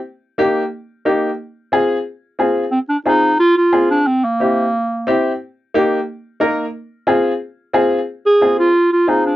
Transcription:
<<
  \new Staff \with { instrumentName = "Upright piano" } { \time 4/4 \key f \dorian \tempo 4 = 179 r4 <bes ees' g'>8 r4. <bes ees' g'>8 r8 | r4 <c' f' aes'>8 r4. <c' f' aes'>8 r8 | r4 <c' f' aes'>8 r4. <c' f' aes'>8 r8 | r4 <c' e' g'>8 r4. <c' e' g'>8 r8 |
r4 <bes ees' g'>8 r4. <bes ees' bes'>8 r8 | r4 <c' f' aes'>8 r4. <c' f' aes'>8 r8 | r4 <c' f' aes'>8 r4. <c' f' aes'>8 r8 | }
  \new Staff \with { instrumentName = "Clarinet" } { \time 4/4 \key f \dorian r1 | r1 | c'8 d'8 ees'4 f'8 f'4 d'8 | c'8 bes2. r8 |
r1 | r1 | r8 aes'4 f'4 f'8 ees'8 d'8 | }
>>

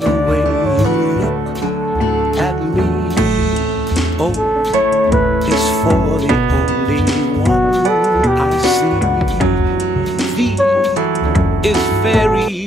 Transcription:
<<
  \new Staff \with { instrumentName = "Flugelhorn" } { \time 4/4 \key a \mixolydian \tempo 4 = 77 d''8. cis''16 b'8. r16 a'4. r8 | r4. a'8 cis''8 b'8 a'8. r16 | r4. fis'8 a'8 g'8 fis'8. r16 | r4. cis''8 r4. a'8 | }
  \new Staff \with { instrumentName = "Grand piano" } { \time 4/4 \key a \mixolydian d8 a8 fis'8 a8 d8 a8 fis'8 a8 | a2 <e' a' cis''>4 <e' a' cis''>4 | b2 <b' d'' fis''>4 <fis' b' d''>4 | fis2 <e' fis' a'>4 <e' fis' a'>4 | }
  \new Staff \with { instrumentName = "Steel-string acoustic guitar" } { \time 4/4 \key a \mixolydian d8 d'8 <a d' fis'>4 fis8 <a d' fis'>4. | a,8 cis'4. a4 a'4 | b,8 b2~ b8 fis'4 | fis,8 a4. e4 fis'4 | }
  \new Staff \with { instrumentName = "Cello" } { \clef bass \time 4/4 \key a \mixolydian d,4. d,4 a,8 d8 e,8 | a,2~ a,16 r16 a,4 fis,8 | b,4. b,4 b,4 cis,8 | fis,2~ fis,16 r16 fis,4 a,8 | }
  \new DrumStaff \with { instrumentName = "Drums" } \drummode { \time 4/4 r4 r4 r4 r4 | <cymc hh bd>8 hh8 <hh sn>8 hh8 hh16 hh16 <hh bd>8 <hh sn>8 <hh bd>8 | <hh bd>8 hh8 <hh sn>8 <hh bd>8 hh16 hh16 hh8 <hh sn>8 hh16 bd16 | <hh bd>8 hh8 <hh sn>8 hh8 hh16 hh16 <hh bd>8 <hh sn>8 <hh bd>8 | }
>>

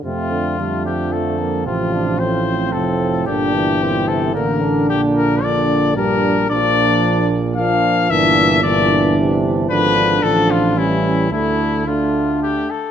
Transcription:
<<
  \new Staff \with { instrumentName = "Trumpet" } { \time 3/4 \key f \major \tempo 4 = 112 f'4. g'8 a'4 | f'4 c''4 a'4 | g'4. a'8 bes'4 | g'8 bes'8 d''4 bes'4 |
\key d \minor d''4. r8 f''4 | e''4 d''4 r4 | b'4 a'8 f'8 e'4 | e'4 f'4 g'8 a'8 | }
  \new Staff \with { instrumentName = "Flugelhorn" } { \time 3/4 \key f \major c'4 a4 a8 bes8 | c'8 d'8 c'8 c'4. | d'4 c'4 bes8 d'8~ | d'4 d'4 d'4 |
\key d \minor d'2 d'4 | d'4 d'2 | d'4 d'4 cis'4 | d'4 d'4. r8 | }
  \new Staff \with { instrumentName = "French horn" } { \clef bass \time 3/4 \key f \major a4 g8 f4. | f2 f4 | d8 e4. d4~ | d4 d4 g4 |
\key d \minor f2 f4 | e4 e2 | eis4 f4 g4 | a4 a4. r8 | }
  \new Staff \with { instrumentName = "Trombone" } { \clef bass \time 3/4 \key f \major c8 d8 d2 | c4 a,4 a,4 | bes,4 bes,8 c8 d4 | bes,4 bes,4 g,4 |
\key d \minor bes,2 bes,4 | bes,4 bes,4 c4 | d4 d4 e4 | d4 d4. r8 | }
  \new Staff \with { instrumentName = "Tuba" } { \clef bass \time 3/4 \key f \major f,2. | a,,2 f,,4 | g,,2 a,,4 | bes,,2. |
\key d \minor bes,,2. | g,,2. | gis,,4 a,,2 | d,2~ d,8 r8 | }
>>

